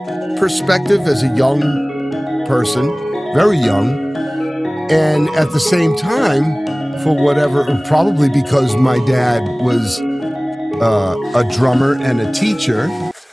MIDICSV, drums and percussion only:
0, 0, Header, 1, 2, 480
1, 0, Start_track
1, 0, Tempo, 516351
1, 1506, Time_signature, 4, 2, 24, 8
1, 1506, Tempo, 505476
1, 12418, End_track
2, 0, Start_track
2, 0, Title_t, "Kendang"
2, 79, Note_on_c, 9, 63, 43
2, 172, Note_off_c, 9, 63, 0
2, 201, Note_on_c, 9, 62, 16
2, 294, Note_off_c, 9, 62, 0
2, 437, Note_on_c, 9, 62, 17
2, 530, Note_off_c, 9, 62, 0
2, 558, Note_on_c, 9, 64, 61
2, 651, Note_off_c, 9, 64, 0
2, 684, Note_on_c, 9, 62, 17
2, 777, Note_off_c, 9, 62, 0
2, 797, Note_on_c, 9, 63, 53
2, 797, Note_on_c, 9, 64, 43
2, 890, Note_off_c, 9, 63, 0
2, 890, Note_off_c, 9, 64, 0
2, 920, Note_on_c, 9, 64, 36
2, 1013, Note_off_c, 9, 64, 0
2, 1035, Note_on_c, 9, 64, 35
2, 1128, Note_off_c, 9, 64, 0
2, 1150, Note_on_c, 9, 64, 44
2, 1243, Note_off_c, 9, 64, 0
2, 1271, Note_on_c, 9, 63, 45
2, 1364, Note_off_c, 9, 63, 0
2, 1381, Note_on_c, 9, 63, 40
2, 1474, Note_off_c, 9, 63, 0
2, 1499, Note_on_c, 9, 63, 43
2, 1594, Note_off_c, 9, 63, 0
2, 1864, Note_on_c, 9, 62, 20
2, 1959, Note_off_c, 9, 62, 0
2, 1983, Note_on_c, 9, 62, 23
2, 1983, Note_on_c, 9, 63, 50
2, 1983, Note_on_c, 9, 64, 44
2, 2078, Note_off_c, 9, 62, 0
2, 2078, Note_off_c, 9, 63, 0
2, 2078, Note_off_c, 9, 64, 0
2, 2118, Note_on_c, 9, 62, 21
2, 2213, Note_off_c, 9, 62, 0
2, 2470, Note_on_c, 9, 64, 64
2, 2565, Note_off_c, 9, 64, 0
2, 2598, Note_on_c, 9, 62, 22
2, 2692, Note_off_c, 9, 62, 0
2, 2719, Note_on_c, 9, 64, 52
2, 2814, Note_off_c, 9, 64, 0
2, 2844, Note_on_c, 9, 62, 24
2, 2939, Note_off_c, 9, 62, 0
2, 2962, Note_on_c, 9, 62, 22
2, 3057, Note_off_c, 9, 62, 0
2, 3193, Note_on_c, 9, 62, 20
2, 3193, Note_on_c, 9, 63, 61
2, 3193, Note_on_c, 9, 64, 52
2, 3288, Note_off_c, 9, 62, 0
2, 3288, Note_off_c, 9, 63, 0
2, 3288, Note_off_c, 9, 64, 0
2, 3322, Note_on_c, 9, 62, 15
2, 3417, Note_off_c, 9, 62, 0
2, 3435, Note_on_c, 9, 63, 40
2, 3530, Note_off_c, 9, 63, 0
2, 3671, Note_on_c, 9, 64, 62
2, 3766, Note_off_c, 9, 64, 0
2, 3910, Note_on_c, 9, 62, 18
2, 3910, Note_on_c, 9, 63, 55
2, 4005, Note_off_c, 9, 62, 0
2, 4005, Note_off_c, 9, 63, 0
2, 4027, Note_on_c, 9, 62, 20
2, 4122, Note_off_c, 9, 62, 0
2, 4509, Note_on_c, 9, 62, 22
2, 4604, Note_off_c, 9, 62, 0
2, 4625, Note_on_c, 9, 64, 74
2, 4720, Note_off_c, 9, 64, 0
2, 4752, Note_on_c, 9, 62, 24
2, 4847, Note_off_c, 9, 62, 0
2, 4874, Note_on_c, 9, 62, 20
2, 4874, Note_on_c, 9, 64, 50
2, 4969, Note_off_c, 9, 62, 0
2, 4969, Note_off_c, 9, 64, 0
2, 5113, Note_on_c, 9, 62, 22
2, 5113, Note_on_c, 9, 63, 58
2, 5113, Note_on_c, 9, 64, 51
2, 5208, Note_off_c, 9, 62, 0
2, 5208, Note_off_c, 9, 63, 0
2, 5208, Note_off_c, 9, 64, 0
2, 5238, Note_on_c, 9, 62, 19
2, 5333, Note_off_c, 9, 62, 0
2, 5351, Note_on_c, 9, 63, 45
2, 5446, Note_off_c, 9, 63, 0
2, 5705, Note_on_c, 9, 62, 18
2, 5800, Note_off_c, 9, 62, 0
2, 5827, Note_on_c, 9, 62, 23
2, 5827, Note_on_c, 9, 63, 53
2, 5827, Note_on_c, 9, 64, 58
2, 5922, Note_off_c, 9, 62, 0
2, 5922, Note_off_c, 9, 63, 0
2, 5922, Note_off_c, 9, 64, 0
2, 5946, Note_on_c, 9, 62, 18
2, 6041, Note_off_c, 9, 62, 0
2, 6299, Note_on_c, 9, 64, 78
2, 6394, Note_off_c, 9, 64, 0
2, 6426, Note_on_c, 9, 62, 24
2, 6521, Note_off_c, 9, 62, 0
2, 6547, Note_on_c, 9, 64, 56
2, 6642, Note_off_c, 9, 64, 0
2, 6663, Note_on_c, 9, 62, 23
2, 6758, Note_off_c, 9, 62, 0
2, 6795, Note_on_c, 9, 62, 21
2, 6890, Note_off_c, 9, 62, 0
2, 7031, Note_on_c, 9, 62, 23
2, 7031, Note_on_c, 9, 63, 57
2, 7031, Note_on_c, 9, 64, 56
2, 7126, Note_off_c, 9, 62, 0
2, 7126, Note_off_c, 9, 63, 0
2, 7126, Note_off_c, 9, 64, 0
2, 7161, Note_on_c, 9, 62, 19
2, 7255, Note_off_c, 9, 62, 0
2, 7282, Note_on_c, 9, 63, 44
2, 7377, Note_off_c, 9, 63, 0
2, 7521, Note_on_c, 9, 64, 60
2, 7616, Note_off_c, 9, 64, 0
2, 7639, Note_on_c, 9, 62, 17
2, 7734, Note_off_c, 9, 62, 0
2, 7763, Note_on_c, 9, 62, 23
2, 7763, Note_on_c, 9, 63, 48
2, 7858, Note_off_c, 9, 62, 0
2, 7858, Note_off_c, 9, 63, 0
2, 7886, Note_on_c, 9, 62, 21
2, 7981, Note_off_c, 9, 62, 0
2, 8004, Note_on_c, 9, 62, 21
2, 8099, Note_off_c, 9, 62, 0
2, 8368, Note_on_c, 9, 62, 22
2, 8463, Note_off_c, 9, 62, 0
2, 8478, Note_on_c, 9, 62, 22
2, 8478, Note_on_c, 9, 64, 66
2, 8573, Note_off_c, 9, 62, 0
2, 8573, Note_off_c, 9, 64, 0
2, 8605, Note_on_c, 9, 62, 23
2, 8700, Note_off_c, 9, 62, 0
2, 8723, Note_on_c, 9, 62, 26
2, 8723, Note_on_c, 9, 64, 58
2, 8818, Note_off_c, 9, 62, 0
2, 8818, Note_off_c, 9, 64, 0
2, 8842, Note_on_c, 9, 64, 39
2, 8937, Note_off_c, 9, 64, 0
2, 8952, Note_on_c, 9, 63, 47
2, 9047, Note_off_c, 9, 63, 0
2, 9076, Note_on_c, 9, 63, 39
2, 9171, Note_off_c, 9, 63, 0
2, 9196, Note_on_c, 9, 63, 32
2, 9291, Note_off_c, 9, 63, 0
2, 9572, Note_on_c, 9, 62, 16
2, 9667, Note_off_c, 9, 62, 0
2, 9675, Note_on_c, 9, 62, 17
2, 9675, Note_on_c, 9, 63, 48
2, 9675, Note_on_c, 9, 64, 44
2, 9770, Note_off_c, 9, 62, 0
2, 9770, Note_off_c, 9, 63, 0
2, 9770, Note_off_c, 9, 64, 0
2, 9796, Note_on_c, 9, 62, 19
2, 9891, Note_off_c, 9, 62, 0
2, 10160, Note_on_c, 9, 64, 70
2, 10255, Note_off_c, 9, 64, 0
2, 10280, Note_on_c, 9, 62, 20
2, 10375, Note_off_c, 9, 62, 0
2, 10402, Note_on_c, 9, 64, 42
2, 10497, Note_off_c, 9, 64, 0
2, 10523, Note_on_c, 9, 62, 22
2, 10618, Note_off_c, 9, 62, 0
2, 10655, Note_on_c, 9, 62, 19
2, 10750, Note_off_c, 9, 62, 0
2, 10886, Note_on_c, 9, 62, 20
2, 10886, Note_on_c, 9, 63, 52
2, 10886, Note_on_c, 9, 64, 53
2, 10981, Note_off_c, 9, 62, 0
2, 10981, Note_off_c, 9, 63, 0
2, 10981, Note_off_c, 9, 64, 0
2, 11003, Note_on_c, 9, 62, 18
2, 11098, Note_off_c, 9, 62, 0
2, 11112, Note_on_c, 9, 63, 41
2, 11207, Note_off_c, 9, 63, 0
2, 11350, Note_on_c, 9, 64, 49
2, 11445, Note_off_c, 9, 64, 0
2, 11473, Note_on_c, 9, 62, 20
2, 11568, Note_off_c, 9, 62, 0
2, 11592, Note_on_c, 9, 62, 21
2, 11592, Note_on_c, 9, 63, 44
2, 11687, Note_off_c, 9, 62, 0
2, 11687, Note_off_c, 9, 63, 0
2, 11710, Note_on_c, 9, 62, 20
2, 11805, Note_off_c, 9, 62, 0
2, 12198, Note_on_c, 9, 62, 19
2, 12293, Note_off_c, 9, 62, 0
2, 12314, Note_on_c, 9, 64, 74
2, 12409, Note_off_c, 9, 64, 0
2, 12418, End_track
0, 0, End_of_file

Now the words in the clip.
perspective as a young person, very young. And at the same time, for whatever, probably because my dad was uh, a drummer and a teacher,